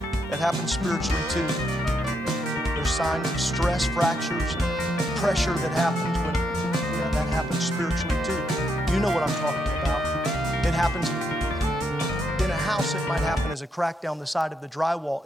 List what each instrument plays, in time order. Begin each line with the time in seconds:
Already playing: clean electric guitar G2 G3 A#3 F4
0.04 clean electric guitar A4
0.13 kick, closed hi-hat
0.23 clean electric guitar A#4
0.32 clean electric guitar D3 C5 D5, closed hi-hat
0.52 clean electric guitar A#2 C5, trumpet G4, snare, closed hi-hat
0.71 clean electric guitar C3 A#4, kick, closed hi-hat
0.81 fingered electric bass G3, clean electric guitar G4, snare
0.90 clean electric guitar D3 A4, fingered electric bass G3
1.00 fingered electric bass G2, floor tom
1.09 fingered electric bass D#2, clean electric guitar D#3 A#3 F4 G4 D#5, trumpet A#4, kick, crash
1.27 fingered electric bass D#2, clean electric guitar D4 A#4, trumpet C5, closed hi-hat
1.39 fingered electric bass D#3, clean electric guitar F4
1.48 clean electric guitar G3 D5, snare, closed hi-hat
1.59 fingered electric bass C2, clean electric guitar D#5
1.66 clean electric guitar A#3, trumpet D5, snare, closed hi-hat
1.79 clean electric guitar A#4
1.84 trumpet D#5, kick, closed hi-hat
1.89 clean electric guitar F4
1.98 clean electric guitar C5
2.04 clean electric guitar A#2 G4 C5, trumpet D5, closed hi-hat
2.24 fingered electric bass D#3, clean electric guitar F4 A#4, trumpet C5, snare, closed hi-hat
2.43 clean electric guitar G4, trumpet A#4, snare, closed hi-hat
2.56 fingered electric bass D#3, clean electric guitar A#4
2.63 clean electric guitar D#3 A#3 F4, trumpet A#4, kick, closed hi-hat
2.67 clean electric guitar G4
2.76 fingered electric bass D#2, clean electric guitar D5
2.84 fingered electric bass D#2, clean electric guitar D#3 A#3 F4 D#5, trumpet G4, kick, closed hi-hat
3.03 fingered electric bass D#2, clean electric guitar D4 A#4, closed hi-hat
3.13 fingered electric bass D#3, clean electric guitar F4
3.22 clean electric guitar G3 D5, snare, closed hi-hat
3.34 fingered electric bass C2, clean electric guitar D#5
3.42 clean electric guitar A#3, closed hi-hat
3.53 clean electric guitar A#4
3.61 clean electric guitar D4, kick, closed hi-hat
3.70 clean electric guitar F4 C5
3.79 clean electric guitar A#2 G4 C5, kick, closed hi-hat
4.00 fingered electric bass D#3, clean electric guitar F4 A#4, snare, closed hi-hat
4.18 clean electric guitar G4, closed hi-hat
4.31 fingered electric bass D#3, clean electric guitar A#4
4.37 clean electric guitar D#3 A#3 F4 G4, kick, closed hi-hat
4.49 fingered electric bass E2, clean electric guitar D5
4.57 fingered electric bass F2, clean electric guitar F3 D4 F5, kick, closed hi-hat
4.62 trumpet C5
4.77 fingered electric bass F2, clean electric guitar D4 A#4, closed hi-hat
4.81 snare
4.88 fingered electric bass F3
4.97 clean electric guitar A#3 D5, trumpet A#4, snare, closed hi-hat
5.08 fingered electric bass D2, clean electric guitar D#5
5.17 clean electric guitar D4, trumpet G4, closed hi-hat
5.28 clean electric guitar A#4
5.36 clean electric guitar D4, trumpet F4, kick, snare, closed hi-hat
5.47 clean electric guitar C5
5.55 clean electric guitar C3 D4 C5, trumpet G4, closed hi-hat
5.75 fingered electric bass F3, clean electric guitar D4 A#4, trumpet A4, snare, closed hi-hat
5.96 clean electric guitar D4 A4, snare, closed hi-hat
6.05 fingered electric bass F3, clean electric guitar A#4
6.15 clean electric guitar F3 D4, kick, closed hi-hat
6.25 fingered electric bass F2, clean electric guitar D5
6.33 fingered electric bass F2, clean electric guitar F3 D4 F5, trumpet A#4, kick, closed hi-hat
6.54 fingered electric bass F2, clean electric guitar D4 A#4, snare, closed hi-hat
6.64 fingered electric bass F3
6.73 clean electric guitar A#3 D5, trumpet C5, snare, closed hi-hat
6.82 fingered electric bass D2, clean electric guitar D#5
6.93 clean electric guitar D4, closed hi-hat
7.02 clean electric guitar A#4
7.13 clean electric guitar D4, kick, snare, closed hi-hat
7.22 clean electric guitar C5
7.31 clean electric guitar C3 C5, kick, snare, closed hi-hat
7.50 fingered electric bass F3, clean electric guitar A#4 C5, snare, closed hi-hat
7.71 clean electric guitar A4 C5, closed hi-hat
7.79 fingered electric bass F3, clean electric guitar A#4
7.90 clean electric guitar F3 D4 C5, kick, closed hi-hat
7.99 fingered electric bass F2, clean electric guitar D5
8.09 fingered electric bass D#2, clean electric guitar D#3 A#3 F4 G4 D#5, trumpet C5, kick, closed hi-hat
8.27 fingered electric bass D#2, clean electric guitar D4 A#4, closed hi-hat
8.38 fingered electric bass D#3, clean electric guitar F4
8.48 clean electric guitar G3 D5, trumpet A#4, snare, closed hi-hat
8.58 fingered electric bass C2, clean electric guitar D#5
8.68 clean electric guitar A#3, trumpet G4, closed hi-hat
8.78 clean electric guitar A#4
8.87 clean electric guitar A#3, trumpet F4, kick, closed hi-hat
8.97 clean electric guitar C5
9.07 clean electric guitar A#2 G4 C5, trumpet F5, closed hi-hat
9.26 fingered electric bass D#3, clean electric guitar D4 A#4, trumpet D#5, snare, closed hi-hat
9.37 clean electric guitar F4
9.46 clean electric guitar G4, closed hi-hat
9.56 fingered electric bass D#3, clean electric guitar A#4
9.66 clean electric guitar D#3 A#3 F4, kick, closed hi-hat
9.70 clean electric guitar G4
9.75 fingered electric bass D#2, clean electric guitar D5
9.85 fingered electric bass D#2, clean electric guitar D#3 A#3 F4 D#5, trumpet D#5, kick, closed hi-hat
9.90 clean electric guitar G4
10.04 fingered electric bass D#2, clean electric guitar F4 A#4, closed hi-hat
10.15 fingered electric bass D#3
10.24 clean electric guitar G3 D5, trumpet F5, snare, closed hi-hat
10.33 fingered electric bass C2, clean electric guitar D#5
10.44 clean electric guitar A#3, snare, closed hi-hat
10.53 clean electric guitar A#4
10.63 clean electric guitar F4, kick, closed hi-hat
10.73 clean electric guitar C5
10.83 clean electric guitar A#2 G4 C5, kick, snare, closed hi-hat
11.02 fingered electric bass D#3, clean electric guitar A#3 A#4, trumpet F4, snare, closed hi-hat
11.21 clean electric guitar A#3 G4, closed hi-hat
11.31 fingered electric bass D#3, clean electric guitar A#4
11.41 clean electric guitar D#3 A#3, kick, closed hi-hat
11.51 fingered electric bass D#2, clean electric guitar D5
11.60 fingered electric bass D2, clean electric guitar D3 C4 D4 D5, trumpet A4, kick, closed hi-hat
11.80 fingered electric bass D2, clean electric guitar D4 A#4, trumpet A#4, closed hi-hat
11.91 fingered electric bass D3
11.99 clean electric guitar F3 D5, snare, closed hi-hat
12.09 fingered electric bass G1, clean electric guitar D#5
12.19 clean electric guitar A#3, trumpet C5, closed hi-hat
12.28 clean electric guitar C4 A#4
12.39 clean electric guitar D4, trumpet D5, kick, closed hi-hat
12.48 clean electric guitar C5
12.58 clean electric guitar D3 A#4 C5, closed hi-hat
12.78 fingered electric bass D3, clean electric guitar D4 A#4, trumpet A#4, snare, closed hi-hat
12.97 clean electric guitar D4 G4, closed hi-hat
13.07 fingered electric bass D3, clean electric guitar A#4
13.17 clean electric guitar D3 C4 D4, trumpet A4, kick, closed hi-hat
13.27 fingered electric bass G#1, clean electric guitar D5
13.36 fingered electric bass G1, clean electric guitar G2 A#3 F4 D5, trumpet G4, kick, closed hi-hat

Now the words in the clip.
That happens spiritually too. There's signs of stress fractures and pressure that happens when, yeah, that happens spiritually too. You know what I'm talking about. It happens in a house, it might happen as a crack down the side of the drywall.